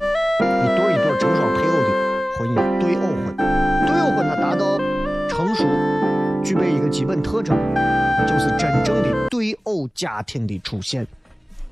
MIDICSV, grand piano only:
0, 0, Header, 1, 2, 480
1, 0, Start_track
1, 0, Tempo, 546448
1, 1065, Time_signature, 4, 2, 24, 8
1, 8156, End_track
2, 0, Start_track
2, 0, Title_t, "Grand piano"
2, 0, Program_c, 0, 0
2, 347, Note_on_c, 0, 55, 72
2, 354, Note_on_c, 0, 60, 66
2, 360, Note_on_c, 0, 65, 65
2, 360, Note_on_c, 0, 70, 83
2, 952, Note_off_c, 0, 55, 0
2, 955, Note_off_c, 0, 60, 0
2, 958, Note_off_c, 0, 70, 0
2, 959, Note_off_c, 0, 65, 0
2, 1063, Note_on_c, 0, 55, 64
2, 1067, Note_on_c, 0, 60, 62
2, 1070, Note_on_c, 0, 65, 64
2, 1077, Note_on_c, 0, 69, 77
2, 1871, Note_off_c, 0, 55, 0
2, 1873, Note_off_c, 0, 60, 0
2, 1874, Note_off_c, 0, 65, 0
2, 1878, Note_off_c, 0, 69, 0
2, 2251, Note_on_c, 0, 55, 82
2, 2256, Note_on_c, 0, 60, 75
2, 2262, Note_on_c, 0, 65, 73
2, 2263, Note_on_c, 0, 67, 94
2, 2864, Note_off_c, 0, 55, 0
2, 2866, Note_off_c, 0, 60, 0
2, 2869, Note_off_c, 0, 65, 0
2, 2870, Note_off_c, 0, 67, 0
2, 2975, Note_on_c, 0, 50, 61
2, 2981, Note_on_c, 0, 55, 55
2, 2986, Note_on_c, 0, 60, 57
2, 2991, Note_on_c, 0, 65, 55
2, 2991, Note_on_c, 0, 69, 71
2, 3283, Note_off_c, 0, 50, 0
2, 3286, Note_off_c, 0, 55, 0
2, 3288, Note_off_c, 0, 60, 0
2, 3291, Note_off_c, 0, 65, 0
2, 3291, Note_off_c, 0, 69, 0
2, 3339, Note_on_c, 0, 50, 65
2, 3346, Note_on_c, 0, 55, 55
2, 3350, Note_on_c, 0, 65, 55
2, 3351, Note_on_c, 0, 60, 54
2, 3360, Note_on_c, 0, 69, 68
2, 3744, Note_off_c, 0, 50, 0
2, 3748, Note_off_c, 0, 55, 0
2, 3750, Note_off_c, 0, 65, 0
2, 3751, Note_off_c, 0, 60, 0
2, 3755, Note_off_c, 0, 69, 0
2, 3834, Note_on_c, 0, 50, 51
2, 3839, Note_on_c, 0, 55, 49
2, 3845, Note_on_c, 0, 60, 51
2, 3847, Note_on_c, 0, 72, 62
2, 3851, Note_on_c, 0, 65, 53
2, 4635, Note_off_c, 0, 50, 0
2, 4638, Note_off_c, 0, 55, 0
2, 4641, Note_off_c, 0, 60, 0
2, 4642, Note_off_c, 0, 72, 0
2, 4644, Note_off_c, 0, 65, 0
2, 4909, Note_on_c, 0, 55, 60
2, 4910, Note_on_c, 0, 50, 61
2, 4917, Note_on_c, 0, 60, 59
2, 4918, Note_on_c, 0, 65, 54
2, 4922, Note_on_c, 0, 72, 72
2, 5210, Note_off_c, 0, 55, 0
2, 5211, Note_off_c, 0, 50, 0
2, 5214, Note_off_c, 0, 60, 0
2, 5215, Note_off_c, 0, 65, 0
2, 5217, Note_off_c, 0, 72, 0
2, 5281, Note_on_c, 0, 50, 61
2, 5285, Note_on_c, 0, 55, 62
2, 5289, Note_on_c, 0, 65, 57
2, 5291, Note_on_c, 0, 60, 54
2, 5294, Note_on_c, 0, 67, 63
2, 5676, Note_off_c, 0, 50, 0
2, 5678, Note_off_c, 0, 55, 0
2, 5680, Note_off_c, 0, 65, 0
2, 5681, Note_off_c, 0, 60, 0
2, 5682, Note_off_c, 0, 67, 0
2, 5749, Note_on_c, 0, 50, 63
2, 5753, Note_on_c, 0, 55, 57
2, 5755, Note_on_c, 0, 60, 54
2, 5758, Note_on_c, 0, 65, 61
2, 5764, Note_on_c, 0, 69, 80
2, 6553, Note_off_c, 0, 50, 0
2, 6555, Note_off_c, 0, 55, 0
2, 6555, Note_off_c, 0, 60, 0
2, 6557, Note_off_c, 0, 65, 0
2, 6560, Note_off_c, 0, 69, 0
2, 6588, Note_on_c, 0, 36, 80
2, 6589, Note_on_c, 0, 52, 73
2, 6596, Note_on_c, 0, 57, 75
2, 6601, Note_on_c, 0, 62, 75
2, 6602, Note_on_c, 0, 67, 86
2, 7091, Note_off_c, 0, 36, 0
2, 7091, Note_off_c, 0, 52, 0
2, 7094, Note_off_c, 0, 57, 0
2, 7097, Note_off_c, 0, 62, 0
2, 7098, Note_off_c, 0, 67, 0
2, 7178, Note_on_c, 0, 52, 60
2, 7181, Note_on_c, 0, 36, 65
2, 7188, Note_on_c, 0, 62, 65
2, 7191, Note_on_c, 0, 57, 59
2, 7194, Note_on_c, 0, 69, 74
2, 7584, Note_off_c, 0, 52, 0
2, 7586, Note_off_c, 0, 36, 0
2, 7589, Note_off_c, 0, 62, 0
2, 7591, Note_off_c, 0, 57, 0
2, 7592, Note_off_c, 0, 69, 0
2, 7666, Note_on_c, 0, 52, 58
2, 7669, Note_on_c, 0, 36, 63
2, 7673, Note_on_c, 0, 57, 57
2, 7675, Note_on_c, 0, 62, 52
2, 7679, Note_on_c, 0, 69, 70
2, 8156, Note_off_c, 0, 36, 0
2, 8156, Note_off_c, 0, 52, 0
2, 8156, Note_off_c, 0, 57, 0
2, 8156, Note_off_c, 0, 62, 0
2, 8156, Note_off_c, 0, 69, 0
2, 8156, End_track
0, 0, End_of_file